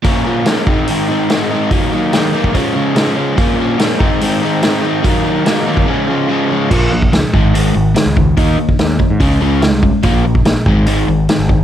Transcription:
<<
  \new Staff \with { instrumentName = "Overdriven electric guitar" } { \clef bass \time 4/4 \key bes \minor \tempo 4 = 144 <bes, f bes des'>8 <f bes des'>8 <bes, f bes des'>8 <aes, ees aes c' ees'>8 <ees aes c' ees'>8 <aes c' ees'>8 <aes, ees aes c' ees'>8 <aes c' ees'>8 | <ees ges bes ees'>8 <ges bes ees'>8 <ees ges bes ees'>8 <ees ges bes ees'>8 <des f aes des'>8 <f aes des'>8 <des f aes des'>8 <f aes des'>8 | <bes, f bes des'>8 <f bes des'>8 <bes, f bes des'>8 <aes, ees aes c' ees'>8 <ees aes c' ees'>8 <aes c' ees'>8 <aes, ees aes c' ees'>8 <aes c' ees'>8 | <ees ges bes ees'>8 <ges bes ees'>8 <ees ges bes ees'>8 <ees ges bes ees'>8 <des f aes des'>8 <f aes des'>8 <des f aes des'>8 <f aes des'>8 |
<bes, f bes>8 <bes, f>8 <bes, f>8 <aes, ees aes>8 <aes, ees aes>8 <aes, ees>8 <aes, ees>8 <aes, ees>8 | <ees bes ees'>8 <ees bes>8 <ees bes>8 <ees bes>8 <des aes des'>8 <des aes des'>8 <des aes>8 <des aes>8 | <bes, f bes>8 <bes, f>8 <bes, f>8 <aes, ees aes>8 <aes, ees aes>8 <aes, ees>8 <aes, ees>8 <aes, ees>8 | }
  \new Staff \with { instrumentName = "Picked electric bass" } { \clef bass \time 4/4 \key bes \minor r1 | r1 | r1 | r1 |
bes,,4 des,16 r16 aes,,4 aes,,8 r16 des,8. | ees,8 r8 ees,8 r16 aes,16 des,8 des,8. c,8 r16 | bes,,4 bes,,16 r16 aes,,4 aes,,8 r16 aes,,8. | }
  \new DrumStaff \with { instrumentName = "Drums" } \drummode { \time 4/4 <hho bd>4 <hho sn>8 bd8 hho4 <hho sn>4 | <hho bd>4 <hho sn>8. bd16 <hho bd>4 <hho sn>4 | <hho bd>4 <hho sn>8 bd8 hho4 <hho sn>4 | <hho bd>4 <hho sn>8. bd16 r4 r4 |
<cymc bd>8. bd16 <hho sn>8 bd8 hho4 <hho sn>8 bd8 | <hho bd>8. bd16 <hho sn>8 bd8 <hho bd>4 <hho sn>8 bd8 | <hho bd>8. bd16 <hho sn>8 bd8 hho4 <hho sn>8 bd8 | }
>>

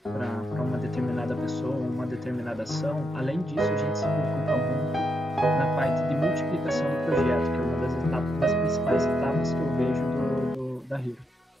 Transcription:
<<
  \new Staff \with { instrumentName = "Grand piano" } { \time 4/4 \key gis \minor \tempo 4 = 68 << { r1 | dis''8 e''8 dis''8 g''8 gis''8 e''8 dis''8 cis''8 | b'4. dis''8 e''4. r8 | } \\ { r1 | <gis' b'>2 <b' dis''>2 | <e' gis'>2 <gis' b'>2 | } >> }
  \new Staff \with { instrumentName = "Grand piano" } { \clef bass \time 4/4 \key gis \minor gis,8 dis8 b8 dis'4. dis4 | gis,8 dis8 b4 dis8 b8 dis'8 b8 | e,8 b,8 e8 gis8 b,8 e8 b8 gis8 | }
>>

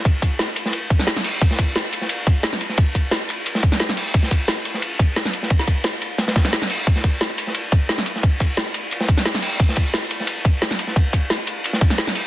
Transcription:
\new DrumStaff \with { instrumentName = "Drums" } \drummode { \time 4/4 \tempo 4 = 176 <hh bd cymr>8 <hh bd cymr>8 <hh cymr sn>8 <hh cymr>16 sn16 <hh cymr>8 <hh bd cymr>16 sn16 <hh cymr sn>16 sn16 <hh hho>8 | <hh bd cymr>16 sn16 <hh bd cymr>8 <hh cymr sn>8 <hh cymr>16 sn16 <hh cymr>8 <hh bd cymr>8 <hh cymr sn>16 sn16 <hh cymr>16 sn16 | <hh bd cymr>8 <hh bd cymr>8 <hh cymr sn>8 <hh cymr>8 <hh cymr>16 sn16 <hh bd cymr>16 sn16 <hh cymr sn>16 sn16 <hh hho>8 | <hh bd cymr>16 sn16 <hh bd cymr>8 <hh cymr sn>8 <hh cymr>16 sn16 <hh cymr>8 <hh bd cymr>8 <hh cymr sn>16 sn16 <hh cymr>16 sn16 |
<hh bd cymr>16 sn16 <hh bd cymr>8 <hh cymr sn>8 <hh cymr>8 <hh cymr sn>16 <cymr sn>16 <hh bd cymr sn>16 <cymr sn>16 <hh cymr sn>16 sn16 <hh hho>8 | <hh bd cymr>16 sn16 <hh bd cymr>8 <hh cymr sn>8 <hh cymr>16 sn16 <hh cymr>8 <hh bd cymr>8 <hh cymr sn>16 sn16 <hh cymr>16 sn16 | <hh bd cymr>8 <hh bd cymr>8 <hh cymr sn>8 <hh cymr>8 <hh cymr>16 sn16 <hh bd cymr>16 sn16 <hh cymr sn>16 sn16 <hh hho>8 | <hh bd cymr>16 sn16 <hh bd cymr>8 <hh cymr sn>8 <hh cymr>16 sn16 <hh cymr>8 <hh bd cymr>8 <hh cymr sn>16 sn16 <hh cymr>16 sn16 |
<hh bd cymr>8 <hh bd cymr>8 <hh cymr sn>8 <hh cymr>8 <hh cymr>16 sn16 <hh bd cymr>16 sn16 <hh cymr sn>16 sn16 <hh hho>8 | }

